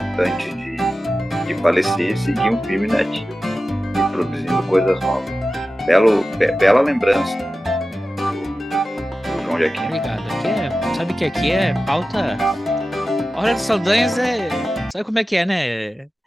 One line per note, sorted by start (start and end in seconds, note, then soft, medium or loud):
0.00 0.35 G1 medium
0.00 0.49 G2 loud
0.00 0.23 G3 medium
0.00 0.25 E4 medium
0.00 0.36 G5 loud
0.14 0.50 C4 medium
0.25 0.50 E3 medium
0.25 0.51 G3 medium
0.25 0.35 C4 medium
0.25 0.51 C4 medium
0.25 0.35 E4 loud
0.25 0.52 E4 medium
0.25 0.52 E4 loud
0.25 0.35 C5 loud
0.25 0.35 G5 medium
0.40 0.52 G3 medium
0.51 0.88 C2 medium
0.51 1.02 C3 medium
0.78 1.03 E3 medium
0.78 1.04 G3 medium
0.78 0.88 C4 medium
0.78 1.04 D4 medium
0.78 0.88 E4 medium
0.78 1.05 E4 loud
0.78 0.88 D5 medium
0.78 0.88 G5 medium
0.92 1.04 D#5 medium
1.04 1.27 B1 medium
1.04 1.55 G2 loud
1.04 1.19 E5 loud
1.19 1.31 C5 medium
1.30 1.54 A1 medium
1.30 1.56 E3 medium
1.30 1.57 G3 medium
1.30 1.41 C4 medium
1.30 1.57 D4 medium
1.30 1.41 E4 medium
1.30 1.57 E4 medium
1.30 1.45 A4 medium
1.30 1.41 D5 medium
1.30 1.41 G5 medium
1.46 1.57 C5 loud
1.57 1.75 G1 medium
1.57 2.08 G2 medium
1.57 1.71 B4 medium
1.73 1.84 C5 loud
1.83 2.06 A1 medium
1.83 2.09 G3 medium
1.83 2.09 B3 loud
1.83 1.94 B3 medium
1.83 2.09 D4 medium
1.83 1.94 G4 medium
1.83 2.10 G4 loud
1.83 1.98 B4 medium
1.83 1.94 D5 medium
1.83 1.94 G5 loud
1.98 2.10 A#4 medium
2.10 2.33 B1 loud
2.10 2.35 B2 medium
2.10 2.24 A4 medium
2.25 2.37 G4 medium
2.36 2.59 C2 medium
2.36 2.62 C3 loud
2.36 2.46 B3 medium
2.36 2.51 F4 medium
2.36 2.47 G4 medium
2.36 2.47 D5 medium
2.36 2.47 G5 medium
2.51 2.63 E4 medium
2.63 3.00 D2 loud
2.63 2.87 D3 medium
2.63 2.77 F4 medium
2.78 2.90 A4 medium
2.88 3.14 D3 medium
2.88 2.99 A3 medium
2.88 3.15 A3 medium
2.88 3.15 D4 loud
2.88 2.99 F4 medium
2.88 3.15 F4 medium
2.88 3.04 C5 loud
2.88 3.00 D5 medium
2.88 3.00 A5 medium
3.05 3.16 B4 loud
3.16 3.52 A1 medium
3.16 3.67 A2 loud
3.16 3.30 A4 medium
3.31 3.43 B4 medium
3.42 3.56 D3 medium
3.42 3.52 A3 medium
3.42 3.57 A3 medium
3.42 3.56 D4 medium
3.42 3.52 F4 medium
3.42 3.54 F4 loud
3.42 3.56 C5 medium
3.42 3.52 D5 medium
3.42 3.53 A5 medium
3.55 3.69 D4 soft
3.55 3.68 F4 medium
3.55 3.69 D5 loud
3.68 4.05 G1 medium
3.68 4.19 G2 medium
3.68 3.83 B4 medium
3.83 3.95 C5 medium
3.94 4.20 G3 medium
3.94 4.05 B3 medium
3.94 4.21 B3 medium
3.94 4.21 D4 medium
3.94 4.05 G4 medium
3.94 4.21 G4 medium
3.94 4.05 D5 medium
3.94 4.09 D5 medium
3.94 4.05 G5 medium
4.09 4.21 D#5 medium
4.21 4.44 A1 medium
4.21 4.72 D3 medium
4.21 4.36 D5 medium
4.37 4.48 G4 medium
4.47 4.71 B1 medium
4.47 4.73 G3 medium
4.47 4.58 B3 medium
4.47 4.74 B3 medium
4.47 4.74 D4 loud
4.47 4.58 G4 medium
4.47 4.75 G4 medium
4.47 4.62 B4 medium
4.47 4.58 D5 loud
4.47 4.58 G5 loud
4.62 4.73 D5 loud
4.74 5.11 C2 medium
4.74 5.25 C3 medium
4.74 4.88 E5 medium
4.88 4.95 C5 loud
5.00 5.26 E3 medium
5.00 5.27 G3 medium
5.00 5.11 C4 medium
5.00 5.27 C4 medium
5.00 5.11 E4 medium
5.00 5.27 E4 loud
5.00 5.11 C5 medium
5.00 5.11 G5 loud
5.14 5.27 B4 medium
5.27 5.50 B1 medium
5.27 5.53 B2 medium
5.27 5.41 C5 medium
5.41 5.53 E5 loud
5.53 5.77 C2 medium
5.53 5.80 C3 loud
5.53 5.64 C4 medium
5.53 5.64 E4 medium
5.53 5.64 C5 loud
5.53 5.67 G5 loud
5.53 5.64 G5 loud
5.67 5.79 F5 loud
5.79 6.17 D2 medium
5.79 6.06 D3 medium
5.79 5.93 F#5 loud
5.94 6.05 E5 medium
6.06 6.32 D3 medium
6.06 6.17 A3 medium
6.06 6.33 A3 loud
6.06 6.33 D4 loud
6.06 6.17 F#4 medium
6.06 6.33 F#4 loud
6.06 6.20 D5 medium
6.06 6.17 D5 medium
6.06 6.17 F#5 medium
6.21 6.33 C5 medium
6.32 6.70 A1 medium
6.32 6.59 G2 loud
6.32 6.47 D5 medium
6.47 6.59 E5 medium
6.59 6.85 F#2 loud
6.59 6.69 A3 medium
6.59 6.70 F#4 medium
6.59 6.70 D5 loud
6.59 6.74 F#5 loud
6.59 6.70 F#5 loud
6.75 6.86 G5 loud
6.86 7.37 F2 medium
6.86 7.23 F2 medium
6.86 7.01 A5 loud
7.01 7.13 F5 medium
7.12 7.38 F3 medium
7.12 7.39 A3 medium
7.12 7.22 C4 medium
7.12 7.39 C4 loud
7.12 7.22 F4 medium
7.12 7.39 F4 loud
7.12 7.23 C5 medium
7.12 7.27 G5 loud
7.12 7.23 A5 loud
7.28 7.39 F#5 loud
7.39 7.62 E2 medium
7.39 7.65 E2 loud
7.39 7.54 F5 medium
7.54 7.66 D5 medium
7.65 7.88 F2 medium
7.65 7.91 F2 medium
7.65 7.75 C4 medium
7.65 7.75 F4 medium
7.65 7.75 C5 medium
7.65 7.80 E5 loud
7.65 7.75 A5 loud
7.81 7.92 C#5 medium
7.91 8.28 G2 medium
7.91 8.43 G2 medium
7.91 8.08 D5 medium
8.08 8.18 C5 medium
8.17 8.32 G3 medium
8.17 8.28 B3 medium
8.17 8.32 B3 medium
8.17 8.32 D4 medium
8.17 8.28 G4 medium
8.17 8.31 G4 loud
8.17 8.32 B4 medium
8.17 8.28 D5 medium
8.17 8.28 G5 loud
8.32 8.46 D4 soft
8.32 8.44 G4 medium
8.32 8.45 A4 medium
8.44 8.81 D2 medium
8.44 8.95 D3 medium
8.44 8.59 B4 loud
8.60 8.71 G4 medium
8.70 8.97 G3 medium
8.70 8.81 B3 medium
8.70 8.97 B3 medium
8.70 8.97 D4 loud
8.70 8.81 G4 medium
8.70 8.98 G4 medium
8.70 8.85 A4 medium
8.70 8.81 D5 medium
8.70 8.81 G5 loud
8.85 9.46 C5 medium
8.97 9.33 C2 medium
8.97 9.48 C3 medium
8.97 9.54 C4 medium
9.12 9.37 G3 medium
9.23 9.49 E3 medium
9.23 9.50 G3 medium
9.23 9.34 C4 medium
9.23 9.50 D4 loud
9.23 9.34 E4 medium
9.23 9.50 E4 medium
9.23 9.62 G4 medium
9.23 9.34 D5 medium
9.23 9.34 G5 medium
9.39 9.75 G3 medium
9.50 9.87 G1 medium
9.50 9.76 C3 medium
9.50 9.76 D4 medium
9.65 10.01 G4 medium
9.76 10.02 A2 medium
9.76 9.86 C4 medium
9.76 10.03 D4 medium
9.76 9.86 E4 medium
9.76 9.87 D5 medium
9.76 9.87 G5 medium
9.92 10.07 C4 medium
9.92 10.03 E5 medium
10.03 10.39 A#1 medium
10.03 10.54 A#2 medium
10.03 10.29 D4 medium
10.03 10.28 D5 medium
10.18 10.54 A#3 medium
10.29 10.55 D3 loud
10.29 10.55 A#3 loud
10.29 10.39 C4 medium
10.29 10.56 C4 loud
10.29 10.68 D4 medium
10.29 10.39 F4 medium
10.29 10.56 F4 loud
10.29 10.39 D5 loud
10.29 10.44 G5 loud
10.29 10.39 A#5 medium
10.44 10.80 C4 medium
10.44 10.56 E5 medium
10.56 10.92 F1 medium
10.56 11.07 F2 loud
10.56 10.82 A#3 medium
10.56 10.70 F5 loud
10.70 10.96 D4 medium
10.70 10.82 E5 loud
10.81 10.96 D3 medium
10.81 11.09 A#3 medium
10.81 10.97 A#3 medium
10.81 10.92 C4 medium
10.81 10.97 C4 medium
10.81 10.92 F4 medium
10.81 10.96 F4 loud
10.81 10.92 D5 loud
10.81 10.96 G5 loud
10.81 10.92 A#5 medium
10.96 11.10 C4 soft
10.96 11.09 D4 medium
10.96 11.09 F4 medium
10.96 11.08 A#5 loud
11.08 11.27 F1 medium
11.08 11.59 F2 medium
11.08 11.34 F4 medium
11.08 11.22 A5 medium
11.23 11.59 G4 medium
11.23 11.35 G5 loud
11.34 11.58 C2 loud
11.34 11.48 F3 medium
11.34 11.49 A3 medium
11.34 11.45 C4 medium
11.34 11.49 C4 medium
11.34 11.45 F4 medium
11.34 11.73 F4 medium
11.34 11.48 F4 medium
11.34 11.45 C5 medium
11.34 11.49 F5 medium
11.34 11.45 A5 loud
11.50 11.75 A3 medium
11.50 11.62 C4 soft
11.50 11.61 F4 medium
11.50 11.61 E5 medium
11.61 11.83 B1 loud
11.61 11.87 E2 medium
11.61 11.86 G4 medium
11.61 11.75 F5 medium
11.75 12.12 A3 medium
11.75 11.87 G5 medium
11.87 12.10 A1 medium
11.87 12.13 F2 loud
11.87 11.97 C4 medium
11.87 11.97 F4 medium
11.87 12.14 G4 medium
11.87 11.97 C5 loud
11.87 11.97 A5 medium
11.87 12.01 A5 medium
12.02 12.14 C4 medium
12.02 12.13 A#5 loud
12.13 12.50 G1 medium
12.13 12.64 G2 medium
12.13 12.39 D4 medium
12.13 12.27 B5 loud
12.28 12.64 G3 medium
12.28 12.39 G5 loud
12.39 12.53 G3 medium
12.39 12.49 B3 medium
12.39 12.54 B3 medium
12.39 12.78 D4 medium
12.39 12.54 D4 medium
12.39 12.49 G4 medium
12.39 12.52 G4 loud
12.39 12.49 D5 medium
12.39 12.53 F5 loud
12.39 12.50 G5 medium
12.53 12.90 B3 medium
12.53 12.66 D4 soft
12.53 12.65 G4 medium
12.53 12.66 D#5 medium
12.66 13.02 D2 medium
12.66 13.16 D3 loud
12.66 12.92 G3 medium
12.66 12.80 E5 loud
12.80 13.06 D4 medium
12.80 12.92 G4 medium
12.92 13.06 G3 medium
12.92 13.19 G3 medium
12.92 13.02 B3 medium
12.92 13.06 B3 medium
12.92 13.07 D4 medium
12.92 13.02 G4 medium
12.92 13.05 G4 loud
12.92 13.06 B4 medium
12.92 13.02 D5 medium
12.92 13.02 G5 medium
13.06 13.19 D4 medium
13.06 13.18 G4 medium
13.06 13.31 E5 loud
13.19 13.55 C2 medium
13.19 13.69 C3 loud
13.19 14.12 C4 medium
13.34 13.59 G3 medium
13.44 13.70 E3 medium
13.44 13.70 G3 loud
13.44 13.54 C4 medium
13.44 13.71 C4 loud
13.44 13.55 E4 medium
13.44 13.71 E4 loud
13.44 13.83 G4 medium
13.44 13.55 C5 medium
13.44 13.55 G5 loud
13.60 13.96 G3 medium
13.72 14.08 G2 medium
13.72 14.22 G2 medium
13.72 13.97 E4 medium
13.86 14.22 G4 medium
13.86 13.97 C5 loud
13.97 14.23 E3 medium
13.97 14.23 G3 medium
13.97 14.07 C4 medium
13.97 14.24 C4 medium
13.97 14.07 E4 medium
13.97 14.24 E4 medium
13.97 14.24 E4 loud
13.97 14.07 C5 medium
13.97 14.12 E5 loud
13.97 14.08 G5 loud
14.12 14.24 C4 medium
14.12 14.24 G5 loud
14.24 14.60 F2 loud
14.24 14.75 F2 loud
14.24 14.50 D4 medium
14.24 14.38 A5 loud
14.39 14.75 G4 medium
14.39 14.50 G5 loud
14.50 14.64 D3 medium
14.50 14.64 A3 loud
14.50 14.60 C4 medium
14.50 14.64 C4 loud
14.50 14.88 D4 soft
14.50 14.60 F4 medium
14.50 14.62 F4 medium
14.50 14.60 D5 loud
14.50 14.64 F5 medium
14.50 14.60 A5 medium
14.64 14.90 A3 medium
14.64 14.77 C4 soft
14.64 14.76 F4 medium
14.64 14.76 E5 medium
14.76 14.91 C2 loud
14.76 14.91 A2 loud
14.76 14.91 G4 medium
14.76 14.90 D5 medium